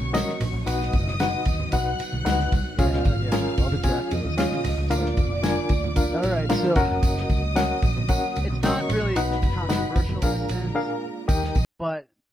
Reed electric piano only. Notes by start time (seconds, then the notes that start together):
0.13 C#4 F#4 A#4 D#5
0.66 B2 D#4 F#4 B4 F#5
1.20 D#4 F#4 B4 F#5
1.72 D#4 F#4 B4 F#5
2.25 D#4 F#4 B4 F#5
2.79 C#3 C#4 F4 G#4 F5
3.32 C#4 F4 G#4 A#4
3.84 C#4 F4 G#4 G#5
4.38 C#4 F4 G#4 F5
4.90 D3 D4 F4 A#4 F5
5.43 D4 F4 A#4 G#5
5.96 D4 F4 A#4 F5
6.49 D4 F4 A#4 F5
6.76 C#4 F#4 A#4 F#5
7.56 C#4 F#4 A#4 F#5
8.09 C#4 F#4 A#4 F#5
8.63 C#4 F#4 A#4 D#5
9.16 B2 D#4 F#4 B4 F#5
9.69 D#4 F#4 B4 F#5
10.22 A#2 D4 G#4 A#4 F5
10.75 D4 G#4 A#4 F5
11.28 D#3 D#4 G4 A#4 G5